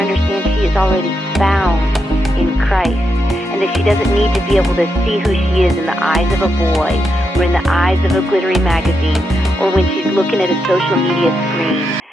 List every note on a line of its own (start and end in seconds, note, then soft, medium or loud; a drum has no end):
0.00 0.20 F#3 medium
0.00 0.43 F#3 medium
0.00 0.43 A#3 medium
0.00 0.41 C#4 medium
0.00 0.20 C#4 medium
0.00 2.81 D#4 medium
0.00 0.20 D#4 medium
0.15 0.27 D#2 loud
0.44 0.92 G#1 loud
0.44 2.83 C3 medium
0.44 2.83 D#3 medium
0.44 0.86 G#3 medium
0.44 2.83 G#3 medium
0.44 0.86 C4 medium
0.44 0.87 D#4 loud
0.90 1.10 G#3 medium
0.90 1.10 C4 medium
0.90 1.10 D#4 medium
1.35 1.58 D#2 medium
1.35 1.55 G#3 medium
1.35 1.55 C4 medium
1.35 1.55 D#4 medium
1.35 cajon slap loud
1.35 cajon slap medium
1.65 2.00 G#1 loud
1.65 1.85 G#3 medium
1.65 1.85 C4 medium
1.65 1.85 D#4 loud
1.95 cajon slap loud
1.95 cajon slap medium
2.10 2.45 F#1 medium
2.10 2.30 G#3 medium
2.10 2.30 C4 medium
2.10 2.30 D#4 medium
2.25 cajon slap medium
2.40 2.60 G#3 medium
2.40 2.60 C4 medium
2.40 2.60 D#4 medium
2.55 2.78 G#1 loud
2.85 3.32 A#1 loud
2.85 7.61 F3 medium
2.85 3.26 A#3 loud
2.85 5.23 A#3 medium
2.85 10.01 C#4 medium
2.85 3.26 C#4 medium
2.85 5.23 F4 medium
2.85 3.27 F4 loud
2.85 cajon bass loud
3.15 cajon slap soft
3.30 3.71 A#3 medium
3.30 3.71 C#4 medium
3.30 3.72 F4 medium
3.30 cajon bass medium
3.45 cajon slap soft
3.75 3.98 F2 medium
3.75 4.02 A#3 medium
3.75 4.03 C#4 medium
3.75 4.03 F4 medium
3.75 cajon slap loud
3.75 cajon slap medium
3.90 cajon bass loud
4.05 4.40 A#1 loud
4.05 4.25 A#3 medium
4.05 4.25 C#4 medium
4.05 4.25 F4 loud
4.05 cajon bass loud
4.35 cajon slap loud
4.35 cajon slap medium
4.50 4.73 G#1 loud
4.50 4.91 A#3 medium
4.50 4.92 C#4 medium
4.50 4.92 F4 medium
4.50 cajon bass loud
4.65 cajon slap medium
4.95 5.07 A#1 medium
4.95 5.23 A#3 medium
4.95 5.23 C#4 medium
4.95 5.23 F4 medium
4.95 cajon slap soft
5.25 5.71 C#2 loud
5.25 5.66 G#3 medium
5.25 7.63 G#3 medium
5.25 5.67 C#4 medium
5.25 7.63 F4 medium
5.25 5.67 F4 loud
5.25 cajon bass loud
5.55 cajon slap soft
5.70 6.11 G#3 medium
5.70 6.11 C#4 medium
5.70 6.12 F4 medium
5.70 cajon bass medium
5.85 cajon slap soft
6.15 6.38 G#1 medium
6.15 6.43 G#3 medium
6.15 6.43 C#4 medium
6.15 6.43 F4 medium
6.15 cajon slap loud
6.15 cajon slap medium
6.30 cajon bass loud
6.45 6.80 C#2 loud
6.45 6.65 G#3 loud
6.45 6.65 C#4 medium
6.45 6.65 F4 loud
6.45 cajon slap soft
6.75 cajon slap loud
6.75 cajon slap medium
6.90 7.25 C2 medium
6.90 7.10 G#3 medium
6.90 7.10 C#4 medium
6.90 7.10 F4 medium
6.90 cajon bass medium
7.05 cajon slap medium
7.34 7.58 C#2 loud
7.34 7.54 G#3 medium
7.34 7.55 C#4 medium
7.34 7.55 F4 medium
7.34 cajon bass medium
7.65 8.12 D#2 loud
7.65 8.06 F#3 medium
7.65 10.03 F#3 medium
7.65 10.03 A#3 medium
7.65 8.06 C#4 medium
7.65 8.07 D#4 loud
7.65 12.00 D#4 medium
7.65 cajon bass loud
7.95 cajon slap soft
8.10 8.51 F#3 medium
8.10 8.51 C#4 medium
8.10 8.52 D#4 medium
8.10 cajon bass medium
8.25 cajon slap soft
8.55 8.78 A#1 medium
8.55 8.83 F#3 medium
8.55 8.83 C#4 medium
8.55 8.83 D#4 medium
8.55 cajon slap loud
8.55 cajon slap medium
8.70 cajon bass loud
8.85 9.20 D#2 loud
8.85 9.05 F#3 loud
8.85 9.05 C#4 medium
8.85 9.05 D#4 loud
8.85 cajon bass loud
9.15 cajon slap loud
9.30 9.53 C#2 medium
9.30 9.71 F#3 medium
9.30 9.72 C#4 medium
9.30 9.72 D#4 medium
9.30 cajon bass medium
9.45 cajon slap loud
9.75 9.87 D#2 loud
9.75 10.03 F#3 medium
9.75 10.03 C#4 medium
9.75 10.03 D#4 medium
9.75 cajon slap soft
10.05 12.00 C3 medium
10.05 12.00 D#3 medium
10.05 10.46 G#3 loud
10.05 12.00 G#3 medium
10.05 10.46 C4 medium
10.05 10.47 D#4 loud
10.50 10.91 G#3 medium
10.50 10.92 C4 medium
10.50 10.92 D#4 medium
10.65 10.79 C5 medium
10.80 10.95 A#4 medium
10.95 11.23 G#3 medium
10.95 11.23 C4 medium
10.95 11.23 D#4 medium
10.95 11.09 G#4 medium
11.10 11.40 F4 medium
11.25 11.45 G#3 loud
11.25 11.45 C4 medium
11.25 11.45 D#4 loud
11.25 reverse cymbal medium
11.40 12.00 D#4 medium
11.70 12.00 G#3 medium
11.70 12.00 C4 medium
11.70 12.00 D#4 medium